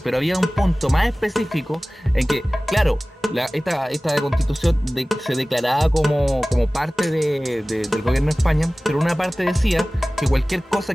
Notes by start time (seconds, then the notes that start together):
0.35 closed hi-hat
0.43 cross-stick, closed hi-hat
0.57 kick, low woodblock
0.81 closed hi-hat
0.89 kick, closed hi-hat
1.36 cross-stick, closed hi-hat
1.51 low woodblock
1.83 closed hi-hat
2.06 kick
2.21 closed hi-hat
2.30 cross-stick, closed hi-hat
2.44 kick
2.53 low woodblock
2.68 closed hi-hat, low woodblock
2.76 kick, closed hi-hat
3.01 open hi-hat
3.24 cross-stick, closed hi-hat
3.47 open hi-hat
3.71 closed hi-hat
3.94 open hi-hat
4.09 closed hi-hat
4.17 cross-stick, closed hi-hat
4.32 kick, low woodblock
4.41 open hi-hat
4.56 closed hi-hat
4.64 kick, closed hi-hat
4.87 open hi-hat
5.11 cross-stick, closed hi-hat
5.26 low woodblock
5.34 open hi-hat
5.58 closed hi-hat
5.81 kick, open hi-hat
5.96 closed hi-hat
6.04 cross-stick, closed hi-hat
6.19 kick
6.28 open hi-hat
6.43 closed hi-hat, low woodblock
6.51 kick, closed hi-hat
6.75 open hi-hat
6.99 cross-stick, closed hi-hat
7.22 open hi-hat
7.45 closed hi-hat
7.69 open hi-hat
7.84 closed hi-hat
7.92 cross-stick, closed hi-hat
8.07 kick, low woodblock
8.16 open hi-hat
8.31 closed hi-hat
8.38 kick, closed hi-hat
8.63 open hi-hat
8.78 closed hi-hat
8.86 cross-stick, closed hi-hat
9.01 open hi-hat, low woodblock
9.09 open hi-hat
9.24 closed hi-hat
9.32 closed hi-hat
9.47 low woodblock
9.55 kick, open hi-hat
9.71 closed hi-hat
9.79 cross-stick, closed hi-hat
9.94 kick
10.03 open hi-hat, low woodblock
10.18 closed hi-hat, low woodblock
10.26 kick, closed hi-hat
10.49 open hi-hat
10.73 cross-stick, closed hi-hat